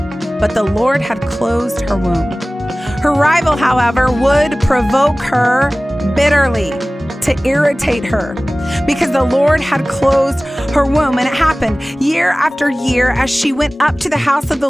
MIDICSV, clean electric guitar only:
0, 0, Header, 1, 3, 480
1, 0, Start_track
1, 0, Key_signature, -5, "minor"
1, 0, Tempo, 550459
1, 1632, Time_signature, 4, 2, 24, 8
1, 12766, End_track
2, 0, Start_track
2, 0, Title_t, "Clean electric guitar"
2, 0, Program_c, 0, 27
2, 101, Note_on_c, 0, 61, 77
2, 170, Note_off_c, 0, 61, 0
2, 433, Note_on_c, 0, 58, 86
2, 546, Note_off_c, 0, 58, 0
2, 585, Note_on_c, 0, 61, 79
2, 653, Note_off_c, 0, 61, 0
2, 916, Note_on_c, 0, 58, 74
2, 1028, Note_off_c, 0, 58, 0
2, 1067, Note_on_c, 0, 61, 86
2, 1133, Note_off_c, 0, 61, 0
2, 1157, Note_on_c, 0, 58, 96
2, 1268, Note_off_c, 0, 58, 0
2, 1546, Note_on_c, 0, 58, 85
2, 1613, Note_off_c, 0, 58, 0
2, 1634, Note_on_c, 0, 56, 100
2, 1747, Note_off_c, 0, 56, 0
2, 2025, Note_on_c, 0, 54, 73
2, 2092, Note_off_c, 0, 54, 0
2, 2352, Note_on_c, 0, 53, 87
2, 2465, Note_off_c, 0, 53, 0
2, 2498, Note_on_c, 0, 56, 80
2, 2568, Note_off_c, 0, 56, 0
2, 2827, Note_on_c, 0, 58, 77
2, 2942, Note_off_c, 0, 58, 0
2, 2979, Note_on_c, 0, 58, 83
2, 3049, Note_off_c, 0, 58, 0
2, 3068, Note_on_c, 0, 60, 98
2, 3183, Note_off_c, 0, 60, 0
2, 3459, Note_on_c, 0, 63, 81
2, 3529, Note_off_c, 0, 63, 0
2, 3550, Note_on_c, 0, 58, 92
2, 3664, Note_off_c, 0, 58, 0
2, 3939, Note_on_c, 0, 56, 76
2, 4008, Note_off_c, 0, 56, 0
2, 4269, Note_on_c, 0, 58, 85
2, 4383, Note_off_c, 0, 58, 0
2, 4420, Note_on_c, 0, 61, 77
2, 4489, Note_off_c, 0, 61, 0
2, 4751, Note_on_c, 0, 58, 79
2, 4865, Note_off_c, 0, 58, 0
2, 4897, Note_on_c, 0, 61, 84
2, 4967, Note_off_c, 0, 61, 0
2, 4988, Note_on_c, 0, 58, 89
2, 5103, Note_off_c, 0, 58, 0
2, 5375, Note_on_c, 0, 58, 79
2, 5446, Note_off_c, 0, 58, 0
2, 5464, Note_on_c, 0, 63, 104
2, 5580, Note_off_c, 0, 63, 0
2, 5858, Note_on_c, 0, 61, 73
2, 5928, Note_off_c, 0, 61, 0
2, 6190, Note_on_c, 0, 58, 78
2, 6304, Note_off_c, 0, 58, 0
2, 6339, Note_on_c, 0, 61, 77
2, 6409, Note_off_c, 0, 61, 0
2, 6673, Note_on_c, 0, 58, 79
2, 6785, Note_off_c, 0, 58, 0
2, 6818, Note_on_c, 0, 61, 92
2, 6888, Note_off_c, 0, 61, 0
2, 6912, Note_on_c, 0, 58, 100
2, 7025, Note_off_c, 0, 58, 0
2, 7299, Note_on_c, 0, 58, 79
2, 7369, Note_off_c, 0, 58, 0
2, 7394, Note_on_c, 0, 63, 99
2, 7506, Note_off_c, 0, 63, 0
2, 7782, Note_on_c, 0, 61, 80
2, 7851, Note_off_c, 0, 61, 0
2, 8116, Note_on_c, 0, 58, 82
2, 8228, Note_off_c, 0, 58, 0
2, 8265, Note_on_c, 0, 61, 76
2, 8333, Note_off_c, 0, 61, 0
2, 8595, Note_on_c, 0, 58, 76
2, 8707, Note_off_c, 0, 58, 0
2, 8745, Note_on_c, 0, 61, 89
2, 8812, Note_off_c, 0, 61, 0
2, 8838, Note_on_c, 0, 58, 99
2, 8949, Note_off_c, 0, 58, 0
2, 9228, Note_on_c, 0, 58, 81
2, 9294, Note_off_c, 0, 58, 0
2, 9319, Note_on_c, 0, 58, 104
2, 9429, Note_off_c, 0, 58, 0
2, 9709, Note_on_c, 0, 61, 78
2, 9775, Note_off_c, 0, 61, 0
2, 10038, Note_on_c, 0, 58, 76
2, 10149, Note_off_c, 0, 58, 0
2, 10189, Note_on_c, 0, 61, 80
2, 10255, Note_off_c, 0, 61, 0
2, 12766, End_track
3, 0, Start_track
3, 0, Title_t, "Muted clean electric guitar strokes"
3, 191, Note_on_c, 9, 29, 51
3, 279, Note_off_c, 9, 29, 0
3, 675, Note_on_c, 9, 29, 48
3, 762, Note_off_c, 9, 29, 0
3, 1395, Note_on_c, 9, 29, 47
3, 1483, Note_off_c, 9, 29, 0
3, 1872, Note_on_c, 9, 29, 47
3, 1959, Note_off_c, 9, 29, 0
3, 2114, Note_on_c, 9, 29, 47
3, 2201, Note_off_c, 9, 29, 0
3, 2589, Note_on_c, 9, 29, 47
3, 2676, Note_off_c, 9, 29, 0
3, 3310, Note_on_c, 9, 29, 45
3, 3397, Note_off_c, 9, 29, 0
3, 3792, Note_on_c, 9, 29, 45
3, 3879, Note_off_c, 9, 29, 0
3, 4029, Note_on_c, 9, 29, 46
3, 4116, Note_off_c, 9, 29, 0
3, 4509, Note_on_c, 9, 29, 51
3, 4596, Note_off_c, 9, 29, 0
3, 5230, Note_on_c, 9, 29, 49
3, 5317, Note_off_c, 9, 29, 0
3, 5705, Note_on_c, 9, 29, 44
3, 5792, Note_off_c, 9, 29, 0
3, 5948, Note_on_c, 9, 29, 51
3, 6035, Note_off_c, 9, 29, 0
3, 6430, Note_on_c, 9, 29, 50
3, 6517, Note_off_c, 9, 29, 0
3, 7150, Note_on_c, 9, 29, 45
3, 7238, Note_off_c, 9, 29, 0
3, 7633, Note_on_c, 9, 29, 45
3, 7720, Note_off_c, 9, 29, 0
3, 7875, Note_on_c, 9, 29, 47
3, 7962, Note_off_c, 9, 29, 0
3, 8357, Note_on_c, 9, 29, 51
3, 8444, Note_off_c, 9, 29, 0
3, 9079, Note_on_c, 9, 29, 47
3, 9166, Note_off_c, 9, 29, 0
3, 9560, Note_on_c, 9, 29, 49
3, 9648, Note_off_c, 9, 29, 0
3, 9799, Note_on_c, 9, 29, 48
3, 9887, Note_off_c, 9, 29, 0
3, 12766, End_track
0, 0, End_of_file